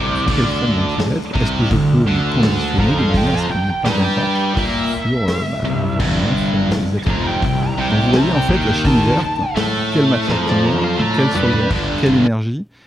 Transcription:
0.00 0.26 C2 loud
0.00 0.27 C3 loud
0.00 0.97 D5 medium
0.27 0.96 D2 medium
0.27 0.98 D3 loud
0.27 kick loud
0.27 crash loud
0.99 muted fingered electric bass stroke soft
0.99 muted distorted electric guitar stroke medium
0.99 snare loud
0.99 open hi-hat medium
1.34 1.69 C2 medium
1.34 1.70 C3 loud
1.34 kick loud
1.34 snare soft
1.71 2.04 D2 medium
1.71 2.00 D3 medium
1.71 kick loud
1.71 open hi-hat medium
2.06 2.74 D2 loud
2.06 2.78 D3 loud
2.43 snare loud
2.43 open hi-hat medium
2.78 3.46 F2 loud
2.78 3.49 F3 loud
2.78 2.97 A#5 medium
2.78 kick loud
2.99 3.15 F5 loud
3.14 3.33 G5 loud
3.14 kick loud
3.14 open hi-hat medium
3.35 3.51 A#5 loud
3.49 3.68 G5 medium
3.49 muted fingered electric bass stroke soft
3.49 muted distorted electric guitar stroke medium
3.70 3.86 G5 medium
3.85 4.53 G2 medium
3.85 4.56 G3 loud
3.85 4.04 A#5 loud
3.85 snare loud
3.85 open hi-hat medium
4.05 4.21 G5 loud
4.23 4.57 G5 medium
4.57 4.90 A#2 loud
4.57 4.92 A#3 loud
4.57 6.68 E5 loud
4.57 kick loud
4.57 open hi-hat medium
5.28 snare loud
5.28 open hi-hat medium
5.63 5.97 C2 medium
5.63 5.93 C3 medium
6.00 6.67 G1 loud
6.00 6.70 G2 loud
6.00 kick loud
6.00 crash loud
6.71 muted fingered electric bass stroke soft
6.71 muted distorted electric guitar stroke medium
6.71 snare loud
6.71 open hi-hat medium
7.06 7.40 F1 medium
7.06 7.41 F2 loud
7.06 7.26 A#5 medium
7.06 kick loud
7.28 7.44 G5 loud
7.42 7.75 C2 medium
7.42 7.71 C3 medium
7.42 7.61 G5 medium
7.42 kick loud
7.42 open hi-hat medium
7.63 7.79 A#5 loud
7.78 8.45 C2 loud
7.78 8.48 C3 loud
7.78 7.97 G5 loud
7.99 8.15 G5 loud
8.13 8.33 A#5 loud
8.13 snare loud
8.13 open hi-hat medium
8.35 8.51 G5 loud
8.49 9.16 D#2 medium
8.49 9.20 D#3 loud
8.49 8.86 G5 loud
8.49 kick loud
8.85 9.55 A5 loud
8.85 kick loud
8.85 open hi-hat medium
9.20 muted fingered electric bass stroke soft
9.20 muted distorted electric guitar stroke medium
9.56 10.24 A2 loud
9.56 10.26 A3 loud
9.56 snare loud
9.56 open hi-hat medium
9.93 snare soft
10.28 10.96 F2 loud
10.28 10.98 F3 loud
10.28 10.47 A#5 loud
10.28 snare medium
10.47 10.64 D5 loud
10.47 snare medium
10.66 10.82 A#5 medium
10.82 11.00 F5 loud
10.82 high tom medium
10.98 11.32 A2 loud
10.98 11.33 A3 loud
10.98 mid tom medium
11.02 11.18 A#5 loud
11.19 11.35 D5 loud
11.35 11.68 G2 loud
11.35 11.70 G3 loud
11.35 11.70 B4 loud
11.35 floor tom loud
11.53 floor tom loud
11.70 11.98 G1 medium
11.70 12.29 G2 medium
11.70 12.29 D3 medium
11.70 kick loud
11.70 crash loud
12.06 12.29 G1 medium
12.06 ride medium

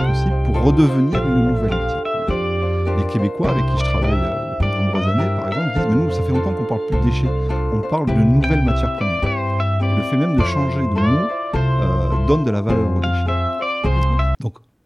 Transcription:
0.00 0.72 C2 medium
0.00 0.31 D#4 medium
0.00 0.30 F4 medium
0.00 0.51 G4 medium
0.00 0.30 A4 medium
0.00 0.29 C5 medium
0.00 1.14 G5 loud
0.30 0.53 D#4 soft
0.30 0.54 F4 soft
0.30 0.54 C5 soft
0.54 0.88 D#4 medium
0.54 1.14 F4 medium
0.54 0.88 F4 medium
0.54 0.88 A4 medium
0.54 0.87 C5 medium
0.88 1.13 D#4 soft
0.88 1.12 F4 soft
0.88 1.12 C5 medium
1.12 1.88 A#1 loud
1.12 1.46 D4 medium
1.12 1.45 F4 medium
1.12 1.46 G4 medium
1.12 2.24 A4 medium
1.12 1.43 C5 medium
1.12 1.57 F5 medium
1.45 1.68 D4 soft
1.45 1.69 F4 soft
1.45 1.69 C5 soft
1.57 1.71 E5 medium
1.69 2.28 D4 medium
1.69 2.27 F4 medium
1.69 2.27 G4 medium
1.69 2.29 C5 medium
1.69 2.05 F5 medium
2.05 2.30 E5 medium
2.27 3.04 F2 medium
2.27 2.62 D4 medium
2.27 2.61 F4 medium
2.27 2.87 G4 medium
2.27 2.61 G4 medium
2.27 2.60 C5 medium
2.27 3.17 D5 medium
2.61 2.86 D4 soft
2.61 2.86 F4 soft
2.61 2.86 C5 soft
2.86 3.20 D4 medium
2.86 3.19 F4 medium
2.86 3.20 G4 medium
2.86 3.45 A#4 medium
2.86 3.18 C5 medium
3.19 3.43 D4 soft
3.19 3.44 F4 medium
3.19 3.44 C5 medium
3.43 4.19 C2 loud
3.43 3.78 D4 medium
3.43 3.77 E4 medium
3.43 3.77 G4 medium
3.43 3.76 A#4 medium
3.43 5.71 C5 medium
3.49 3.81 C5 medium
3.77 4.01 D4 soft
3.77 4.01 E4 soft
3.77 4.02 A#4 soft
3.77 4.04 D5 medium
4.01 4.60 D4 medium
4.01 4.60 E4 medium
4.01 4.59 G4 medium
4.01 4.60 A#4 medium
4.01 4.62 E5 medium
4.60 5.35 G2 loud
4.60 4.94 D4 medium
4.60 4.93 E4 medium
4.60 4.93 G4 medium
4.60 4.92 A#4 medium
4.60 4.95 D5 medium
4.93 5.17 D4 soft
4.93 5.18 E4 soft
4.93 5.18 A#4 medium
4.93 5.54 E5 medium
5.18 5.52 D4 medium
5.18 5.52 E4 medium
5.18 5.51 G4 medium
5.18 5.51 A#4 medium
5.52 5.76 D4 soft
5.52 5.77 E4 soft
5.52 5.76 A#4 medium
5.52 7.46 F5 medium
5.75 6.51 F2 medium
5.75 6.10 D4 medium
5.75 6.09 F4 medium
5.75 6.33 A4 medium
5.75 6.09 A4 medium
5.75 6.08 C5 medium
6.09 6.34 D4 soft
6.09 6.34 F4 soft
6.09 6.34 C5 medium
6.34 6.91 D4 medium
6.34 6.92 F4 medium
6.34 6.93 A4 medium
6.34 6.91 A4 medium
6.34 6.93 C5 medium
6.92 7.67 C2 medium
6.92 7.25 D4 medium
6.92 7.27 F4 medium
6.92 7.25 F4 medium
6.92 7.25 A4 medium
6.92 7.24 C5 medium
7.25 7.49 D4 soft
7.25 7.49 F4 soft
7.25 7.79 A4 medium
7.25 7.49 C5 medium
7.49 7.83 D4 medium
7.49 7.83 F4 medium
7.49 7.83 A4 medium
7.49 7.82 C5 medium
7.83 8.08 D4 soft
7.83 8.08 F4 soft
7.83 8.07 C5 medium
8.07 8.82 C2 loud
8.07 8.41 C4 medium
8.07 8.41 E4 medium
8.07 8.41 G4 medium
8.07 8.39 B4 medium
8.41 8.65 C4 soft
8.41 8.65 E4 soft
8.41 8.65 B4 medium
8.41 8.67 G5 medium
8.65 8.99 C4 medium
8.65 8.98 E4 medium
8.65 8.98 G4 soft
8.65 8.97 B4 medium
8.65 9.01 E5 loud
8.98 9.21 C4 soft
8.98 9.22 E4 soft
8.98 9.22 B4 medium
8.98 9.25 D5 medium
9.22 9.98 G2 medium
9.22 9.80 C4 medium
9.22 9.81 E4 medium
9.22 9.78 G4 medium
9.22 9.80 B4 medium
9.26 9.59 C5 medium
9.60 9.81 E5 medium
9.80 10.38 C4 medium
9.80 10.38 E4 medium
9.80 10.38 G4 medium
9.80 10.38 B4 medium
9.80 10.41 D5 medium
10.38 11.13 F2 medium
10.38 10.94 E4 medium
10.38 10.96 F4 medium
10.38 10.94 A4 medium
10.38 10.97 C5 medium
10.95 11.29 E4 medium
10.95 11.29 F4 medium
10.95 11.29 A4 medium
10.95 11.28 C5 medium
10.95 11.56 D5 medium
11.29 11.53 E4 soft
11.29 11.53 F4 soft
11.29 11.54 C5 soft
11.53 12.29 C2 medium
11.53 12.11 E4 medium
11.53 12.12 F4 medium
11.53 12.10 A4 medium
11.53 12.13 C5 medium
11.53 12.42 C5 medium
12.11 12.70 E4 medium
12.11 12.69 F4 medium
12.11 12.69 A4 medium
12.11 12.69 C5 medium
12.69 13.44 F2 medium
12.69 13.26 C4 medium
12.69 13.26 F4 medium
12.69 13.25 G#4 medium
12.69 13.27 C5 loud
13.04 13.28 F5 medium
13.26 13.60 C4 medium
13.26 13.59 F4 medium
13.26 13.60 G#4 medium
13.26 13.58 C5 medium
13.26 13.62 E5 medium
13.59 13.83 C4 soft
13.59 13.83 F4 soft
13.59 13.84 C5 soft
13.59 13.86 D5 medium
13.83 14.35 C2 loud
13.83 14.35 C4 medium
13.83 14.35 F4 medium
13.83 14.35 G#4 medium
13.83 14.35 C5 medium
13.83 14.20 C5 medium
14.19 14.35 E5 medium

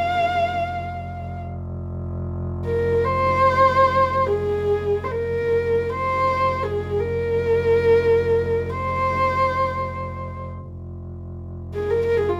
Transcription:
0.00 0.25 F1 medium
0.00 1.40 F5 medium
0.25 5.48 F1 medium
2.66 3.06 A#4 medium
3.05 4.28 C5 medium
4.27 5.06 G#4 medium
5.04 5.13 C5 medium
5.11 5.91 A#4 medium
5.49 10.69 F1 medium
5.90 6.65 C5 medium
6.63 7.01 G#4 medium
7.00 8.71 A#4 medium
8.70 10.45 C5 medium
10.69 12.39 F1 medium
11.74 11.92 G#4 medium
11.90 12.04 A#4 medium
12.05 12.19 A#4 medium
12.17 12.31 G#4 medium
12.29 12.39 F4 medium

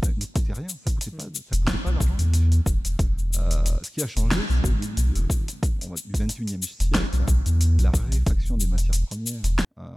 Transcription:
0.03 kick loud
0.03 cabasa medium
0.21 open hi-hat soft
0.21 cabasa soft
0.36 kick loud
0.36 open hi-hat medium
0.36 cabasa soft
0.55 cabasa soft
0.69 cabasa medium
0.87 kick medium
0.87 open hi-hat soft
0.87 cabasa soft
1.01 open hi-hat medium
1.01 cabasa soft
1.20 open hi-hat soft
1.20 cabasa soft
1.35 cabasa medium
1.53 1.76 E1 medium
1.53 open hi-hat soft
1.53 cabasa soft
1.67 kick medium
1.67 snare medium
1.67 open hi-hat medium
1.67 cabasa soft
1.86 1.97 B1 loud
1.86 cabasa soft
2.00 2.14 B1 loud
2.00 kick loud
2.00 cabasa medium
2.19 2.60 E2 medium
2.19 open hi-hat soft
2.19 cabasa soft
2.34 open hi-hat medium
2.34 cabasa soft
2.52 open hi-hat soft
2.52 cabasa soft
2.66 2.80 E1 medium
2.66 kick loud
2.66 cabasa medium
2.85 2.96 E1 medium
2.85 open hi-hat soft
2.85 cabasa soft
2.99 3.76 E1 medium
2.99 kick loud
2.99 open hi-hat soft
2.99 cabasa soft
3.18 cabasa soft
3.33 cabasa medium
3.51 open hi-hat soft
3.51 cabasa soft
3.66 open hi-hat medium
3.66 cabasa soft
3.84 open hi-hat soft
3.84 cabasa soft
3.99 cabasa medium
4.16 4.40 E1 loud
4.16 open hi-hat soft
4.16 cabasa soft
4.31 snare medium
4.31 open hi-hat soft
4.31 cabasa soft
4.49 4.61 B1 medium
4.49 cabasa soft
4.64 4.78 G1 medium
4.64 kick loud
4.64 cabasa medium
4.82 open hi-hat soft
4.82 cabasa soft
4.97 5.11 B1 medium
4.97 open hi-hat medium
4.97 cabasa soft
5.15 5.26 E1 medium
5.15 open hi-hat soft
5.15 cabasa soft
5.30 kick loud
5.30 cabasa medium
5.48 open hi-hat soft
5.48 cabasa soft
5.63 kick loud
5.63 open hi-hat soft
5.63 cabasa soft
5.81 open hi-hat soft
5.81 cabasa soft
5.97 cabasa medium
6.14 kick medium
6.14 open hi-hat soft
6.14 cabasa soft
6.29 open hi-hat medium
6.29 cabasa soft
6.47 open hi-hat soft
6.47 cabasa soft
6.63 cabasa medium
6.80 7.04 E1 medium
6.80 open hi-hat soft
6.80 cabasa soft
6.95 kick medium
6.95 snare medium
6.95 open hi-hat soft
6.95 cabasa soft
7.13 7.24 B1 medium
7.13 open hi-hat soft
7.13 cabasa soft
7.28 7.42 B1 loud
7.28 kick medium
7.28 cabasa medium
7.46 7.78 E2 medium
7.46 open hi-hat soft
7.46 cabasa soft
7.61 open hi-hat medium
7.61 cabasa soft
7.79 7.90 B1 medium
7.79 open hi-hat soft
7.79 cabasa soft
7.94 8.13 A1 medium
7.94 kick loud
7.94 cabasa medium
8.12 8.23 B1 medium
8.12 open hi-hat soft
8.12 cabasa soft
8.26 9.04 E1 medium
8.26 kick loud
8.26 open hi-hat soft
8.26 cabasa soft
8.46 cabasa soft
8.60 cabasa medium
8.78 open hi-hat soft
8.78 cabasa soft
8.93 open hi-hat medium
8.93 cabasa soft
9.11 open hi-hat soft
9.11 cabasa soft
9.27 cabasa medium
9.43 9.65 E1 medium
9.43 open hi-hat soft
9.43 cabasa soft
9.59 snare medium
9.59 open hi-hat soft
9.59 cabasa soft

